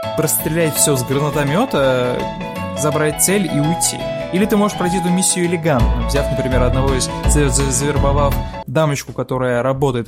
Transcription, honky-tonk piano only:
0.03 0.16 C#5 medium
0.03 0.16 E5 medium
0.03 0.16 A5 loud
0.24 0.33 C#5 medium
0.24 0.34 E5 medium
0.24 0.34 A5 medium
0.39 0.52 C#5 medium
0.39 0.52 E5 medium
0.39 0.52 A5 medium
0.61 0.70 C#5 medium
0.61 0.70 E5 medium
0.61 0.70 A5 medium
0.76 0.88 C#5 medium
0.76 0.88 E5 medium
0.76 0.88 A5 loud
0.96 1.05 C#5 medium
0.96 1.06 E5 medium
0.96 1.06 A5 medium
1.12 1.24 C#5 medium
1.12 1.24 E5 medium
1.12 1.24 A5 medium
1.33 1.42 C#5 medium
1.33 1.42 E5 medium
1.33 1.42 A5 medium
1.48 1.60 C#5 medium
1.48 1.60 E5 medium
1.48 1.60 A5 loud
1.68 1.77 C#5 medium
1.68 1.77 E5 medium
1.68 1.78 A5 medium
1.83 1.96 C#5 medium
1.83 1.96 E5 medium
1.83 1.96 A5 medium
2.04 2.14 C#5 medium
2.04 2.14 E5 medium
2.04 2.14 A5 medium
2.19 2.32 C#5 loud
2.19 2.32 E5 loud
2.19 2.32 A5 loud
2.40 2.50 C#5 medium
2.40 2.50 E5 medium
2.40 2.50 A5 medium
2.56 2.68 C#5 medium
2.56 2.68 E5 medium
2.56 2.69 A5 medium
2.77 2.86 C#5 medium
2.77 2.86 E5 medium
2.77 2.86 A5 medium
2.92 3.04 B4 medium
2.92 3.04 E5 medium
2.92 3.04 G#5 loud
3.13 3.22 B4 medium
3.13 3.22 E5 medium
3.13 3.22 G#5 medium
3.28 3.40 B4 medium
3.28 3.41 E5 medium
3.28 3.41 B5 medium
3.49 3.58 B4 medium
3.49 3.58 E5 medium
3.49 3.58 G#5 medium
3.64 3.77 B4 loud
3.64 3.77 E5 medium
3.64 3.77 G#5 loud
3.85 3.94 B4 medium
3.85 3.94 E5 medium
3.85 3.94 G#5 medium
4.00 4.13 B4 medium
4.00 4.13 E5 medium
4.00 4.13 B5 medium
4.21 4.30 B4 medium
4.21 4.30 E5 medium
4.21 4.30 G#5 medium
4.37 4.49 B4 medium
4.37 4.49 E5 medium
4.37 4.49 G#5 loud
4.58 4.66 B4 medium
4.58 4.66 E5 medium
4.58 4.66 G#5 medium
4.73 4.85 B4 medium
4.73 4.85 E5 medium
4.73 4.85 G#5 medium
4.94 5.02 B4 medium
4.94 5.02 E5 medium
4.94 5.03 G#5 medium
5.09 5.21 B4 loud
5.09 5.21 E5 medium
5.09 5.21 G#5 loud
5.29 5.38 B4 medium
5.29 5.38 E5 medium
5.29 5.38 G#5 medium
5.44 5.56 B4 medium
5.44 5.57 E5 medium
5.44 5.57 G#5 medium
5.66 5.74 B4 medium
5.66 5.74 E5 medium
5.66 5.74 G#5 medium
5.80 5.93 C#5 medium
5.80 5.93 E5 medium
5.80 5.93 A5 loud
6.02 6.10 C#5 medium
6.02 6.10 E5 medium
6.02 6.10 A5 medium
6.17 6.29 C#5 medium
6.17 6.29 E5 medium
6.17 6.29 A5 medium
6.37 6.46 C#5 medium
6.37 6.46 E5 medium
6.37 6.46 A5 medium
6.52 6.65 C#5 medium
6.52 6.65 E5 medium
6.52 6.65 A5 loud
6.73 6.82 C#5 medium
6.73 6.82 E5 medium
6.73 6.82 A5 medium
6.88 7.01 C#5 medium
6.88 7.01 E5 medium
6.88 7.01 A5 medium
7.09 7.18 C#5 medium
7.09 7.18 E5 medium
7.09 7.18 A5 medium
7.24 7.37 C#5 loud
7.24 7.37 E5 medium
7.24 7.37 A5 loud
7.45 7.54 C#5 medium
7.45 7.54 E5 medium
7.45 7.54 A5 medium
7.60 7.73 C#5 medium
7.60 7.73 E5 medium
7.60 7.73 A5 medium
7.81 7.90 C#5 medium
7.81 7.90 E5 medium
7.81 7.90 A5 medium
7.81 7.95 B5 medium
7.96 8.09 C#5 loud
7.96 8.09 E5 loud
7.96 8.16 A5 medium
7.96 8.09 B5 loud
8.18 8.26 C#5 medium
8.18 8.26 E5 medium
8.18 8.26 A5 loud
8.32 8.45 C#5 medium
8.32 8.45 E5 medium
8.32 8.63 F#5 medium
8.32 8.45 A5 medium
8.53 8.62 C#5 medium
8.53 8.63 E5 medium
8.53 8.62 A5 medium

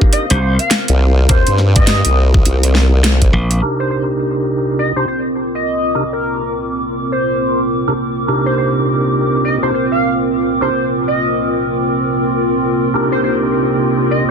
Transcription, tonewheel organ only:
0.00 0.26 D4 loud
0.00 0.26 D#4 medium
0.00 0.26 G4 medium
0.00 0.26 A#4 loud
0.30 0.39 D4 medium
0.30 0.39 D#4 medium
0.30 0.39 G4 medium
0.30 0.39 C5 loud
1.29 1.38 D4 medium
1.29 1.38 D#4 medium
1.29 1.38 G4 medium
1.29 1.38 A#4 medium
3.62 4.92 C3 medium
3.62 4.92 D4 medium
3.62 4.92 D#4 medium
3.62 4.92 G4 medium
3.62 4.92 A#4 medium
4.96 5.05 C3 medium
4.96 5.05 D4 medium
4.96 5.05 D#4 medium
4.96 5.05 G4 medium
4.96 5.05 C5 medium
5.95 6.04 C3 medium
5.95 6.04 D4 medium
5.95 6.04 D#4 medium
5.95 6.04 G4 medium
5.95 6.04 A#4 medium
7.88 7.93 C3 medium
7.88 7.93 D4 medium
7.88 7.93 D#4 medium
7.88 7.93 G4 medium
7.88 7.93 A#4 medium
8.28 9.58 C3 medium
8.28 9.58 D4 medium
8.28 9.58 D#4 medium
8.28 9.58 G4 medium
8.28 9.58 A#4 loud
9.63 9.72 C3 medium
9.63 9.71 D4 medium
9.63 9.72 D#4 medium
9.63 9.72 G4 medium
9.63 9.71 C5 medium
10.61 10.70 C3 medium
10.61 10.70 D4 medium
10.61 10.70 D#4 medium
10.61 10.70 G4 medium
10.61 10.70 A#4 medium
12.94 14.24 C3 medium
12.94 14.24 D4 medium
12.94 14.24 D#4 medium
12.94 14.24 G4 medium
12.94 14.24 A#4 loud

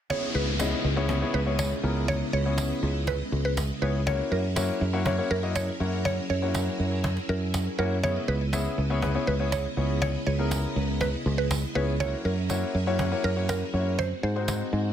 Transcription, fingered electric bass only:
0.35 0.73 C#2 medium
0.84 1.22 C#2 loud
1.34 1.72 C#2 loud
1.83 2.21 C#2 loud
2.33 2.71 C#2 medium
2.83 3.20 C#2 loud
3.32 3.70 C#2 loud
3.82 4.20 C#2 loud
4.31 4.69 F#2 medium
4.81 5.19 F#2 loud
5.31 5.68 F#2 loud
5.80 6.18 F#2 medium
6.30 6.68 F#2 loud
6.80 7.17 F#2 loud
7.29 7.67 F#2 loud
7.79 8.16 F#2 medium
8.28 8.66 C#2 loud
8.78 9.16 C#2 loud
9.28 9.65 C#2 loud
9.77 10.15 C#2 loud
10.27 10.64 C#2 medium
10.76 11.14 C#2 loud
11.26 11.64 C#2 loud
11.75 12.13 C#2 medium
12.25 12.63 F#2 loud
12.75 13.12 F#2 loud
13.24 13.62 F#2 loud
13.74 14.11 F#2 loud
14.23 14.61 G#2 loud
14.73 14.92 G#2 loud

